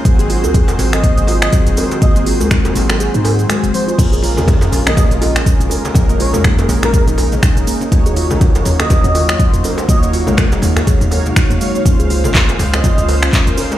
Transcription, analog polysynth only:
X:1
M:4/4
L:1/8
Q:"Swing 16ths" 1/4=122
K:Bbm
V:1 name="Analog polysynth"
[CGA]6 [CGA]2 | [CGA]6 [CGA]2 | [DAB]6 [DAB]2 | [DAB]6 [DA]2 |
[EGd]6 [EGc]2 | [EGd]4- [EGd] [EGd]2 [EGd] | [DFc]6 [DB]2 |]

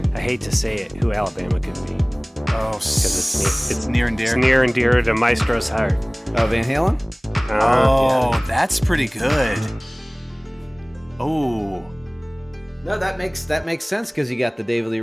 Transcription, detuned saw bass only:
X:1
M:4/4
L:1/16
Q:1/4=123
K:Ador
V:1 name="Detuned saw bass" clef=bass
F,,, F,,, z F,,, F,,, C,, z F,,, F,,, F,,, z F,,, F,,, F,,, F,,, F,,, | D,, D,, z D,, D,, A,,, z D,, D,, D,, z D,, D,, D,, D,, D,, | D,, D,, z D,, D,, A,,, z D,, D,, D,, z D,, D,, D,, D,, D,, | A,,, A,,, z A,,, A,,, E,, z A,,, A,,, A,,, z A,,, A,,, A,,, A,,, A,,, |
A,,, A,,, z A,,, A,,, E,, z A,,, A,, A,, z A,,, A,,, A,,, A,, A,,, | E,,,16- | E,,,16 |]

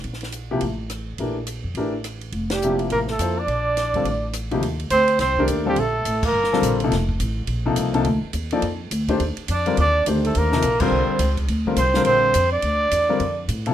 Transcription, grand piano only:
X:1
M:4/4
L:1/8
Q:"Swing" 1/4=210
K:Dm
V:1 name="Grand piano"
z3 [C,F,B,EG] z4 | [E,A,DGB] z3 [E,A,DGB] z3 | z2 [C,F,B,EG]3 z [F,B,EAc] z | z3 [D,G,CFA] z3 [D,,C,F,B,_EG] |
[K:Eblyd] z4 z [E,A,DGB]2 [D,G,CFA] | z4 z [D,G,CFA]2 [C,F,B,EA] | z4 z [C,F,B,EA]2 [C,F,B,EA] | z3 [F,B,EAd] z3 [E,A,DGc] |
z3 [D,G,CFB] z2 [E,A,DGc]2- | [E,A,DGc] [C,F,B,EA] z [D,G,CFB]3 z2 | z [D,G,CFB] z [D,G,CFB]3 z2 | z3 [D,G,CFB] z3 [C,F,B,_FA] |]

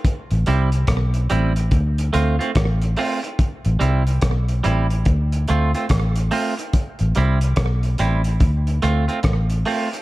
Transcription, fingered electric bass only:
X:1
M:4/4
L:1/16
Q:"Swing 16ths" 1/4=72
K:Am
V:1 name="Fingered electric bass" clef=bass
z A,,, C,,2 B,,,2 A,,,2 D,,2 D,, z A,,,2 z2 | z A,,, C,,2 B,,,2 A,,,2 D,,2 D,, z A,,,2 z2 | z A,,, C,,2 B,,,2 A,,,2 D,,2 D,, z A,,,2 z2 |]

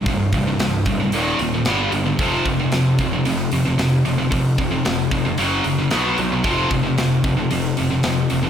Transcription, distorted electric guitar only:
X:1
M:4/4
L:1/16
Q:1/4=113
K:Fdor
V:1 name="Distorted electric guitar" clef=bass
[C,,G,,]2 [C,,G,,] [C,,G,,] [C,,G,,]2 [C,,G,,] [C,,G,,] [E,,B,,E,]2 [E,,B,,] [E,,B,,] [G,,D,G,]2 [G,,D,] [G,,D,] | [F,,C,F,]2 [F,,C,] [F,,C,] [F,,C,]2 [F,,C,] [F,,C,] [F,,C,]2 [F,,C,] [F,,C,] [F,,C,]2 [F,,C,] [F,,C,] | [F,,C,]2 [F,,C,] [F,,C,] [F,,C,]2 [F,,C,] [F,,C,] [^F,,^C,^F,]2 [F,,C,] [F,,C,] [=B,,F,=B,]2 [B,,F,] [B,,F,] | [F,,C,F,]2 [F,,C,] [F,,C,] [F,,C,]2 [F,,C,] [F,,C,] [F,,C,]2 [F,,C,] [F,,C,] [F,,C,]2 [F,,C,] [F,,C,] |]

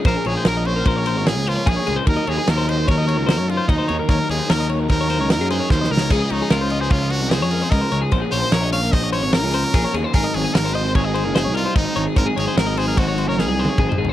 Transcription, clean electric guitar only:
X:1
M:5/4
L:1/16
Q:1/4=149
K:Ebdor
V:1 name="Clean electric guitar"
c A d c B e d B c d c d B A c d A d A c | B e d A B c e c d e d B c d B c e c d B | d B d c B e d B c d c d B A c d B e B d | A e d A B c e c d e d B c d B c e c d A |
c A d c B e d B c d c d B A c d A d A c | A e d A B c e c d e c B c d B c e c d A | c A d c B e c B c d c d B A c d A c A c |]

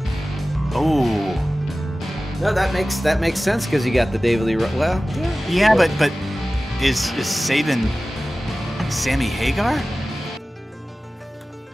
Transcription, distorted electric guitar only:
X:1
M:4/4
L:1/16
Q:1/4=93
K:Gmix
V:1 name="Distorted electric guitar" clef=bass
[G,,D,G,]2 [G,,D,]2 [G,,D,]2 [G,,D,G,]2 [G,,D,]2 [G,,D,]2 [G,,D,G,]2 [G,,D,]2 | [C,G,C]2 [C,G,]2 [C,G,]2 [C,G,C]2 [C,G,]2 [C,G,]2 [C,G,C]2 [C,G,]2 | [G,,D,G,B,DG]2 [G,B,DG]2 [G,,D,G,B,DG]2 [G,B,DG] [G,B,DG]2 [G,B,DG] [G,B,DG]2 [G,,D,G,B,DG] [G,B,DG] [G,B,DG] [G,B,DG] | [D,,A,,D,A,CF]2 [D,A,CF]2 [D,,A,,D,A,CF]2 [D,A,CF] [D,A,CF]2 [D,A,CF] [D,A,CF]2 [D,,A,,D,A,CF] [D,A,CF] [D,A,CF] [D,A,CF] |]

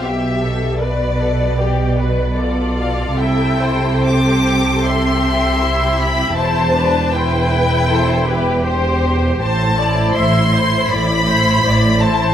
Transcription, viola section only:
X:1
M:4/4
L:1/8
Q:1/4=79
K:C
V:1 name="Viola section"
G2 B2 G B d2 | e c3 e4 | c B c B c B c2 | [K:Am] c d e c d c d c |]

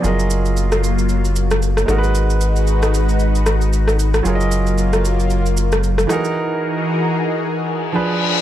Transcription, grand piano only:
X:1
M:4/4
L:1/8
Q:"Swing 16ths" 1/4=114
K:F#
V:1 name="Grand piano"
[F,EGAd]6- [F,EGAd] [G,DFAB]- | [G,DFAB]6- [G,DFAB] z | [F,EGAcd]6- [F,EGAcd] [=E,DFGA]- | [=E,DFGA]6 [=F,=D_A_c]2 |]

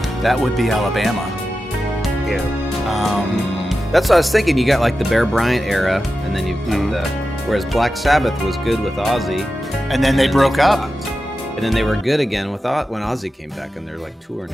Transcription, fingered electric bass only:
X:1
M:6/8
L:1/8
Q:3/8=60
K:Db
V:1 name="Fingered electric bass" clef=bass
B,,,4- B,,, A,,, | D,,4- D,, A,,, | D,,2 D,,4 | D,,2 D,,4 |
D,,4- D,, A,,, | D,,4- D,, A,,, |]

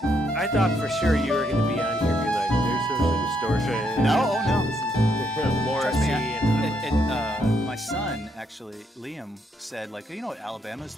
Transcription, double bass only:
X:1
M:4/4
L:1/8
Q:1/4=122
K:Dm
V:1 name="Double bass" clef=bass
D,, z A,,, z D,, z A,,, z | E,, z =B,,, z E,, z B,,, z | A,,, z E,,, z A,,, z E,,, z | D,, z A,,, z D,, z A,,, z |
D,, z6 z |]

